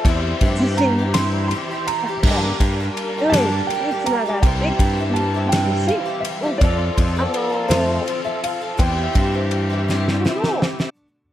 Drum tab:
CC |------------|x-----------|------------|------------|
RD |x-x-x-x-x-x-|--x-x-x-x-x-|x-x-x-x-x-x-|x-x-x-x-x-x-|
SD |------o-----|------o-----|------o-----|------o-----|
BD |o-o---------|o-o---------|o-o---------|o-o---------|

CC |------------|
RD |x-x-x-------|
SD |------oooooo|
BD |o-o---------|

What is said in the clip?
自信確かに。うん、につながってきますし、うん、あのこの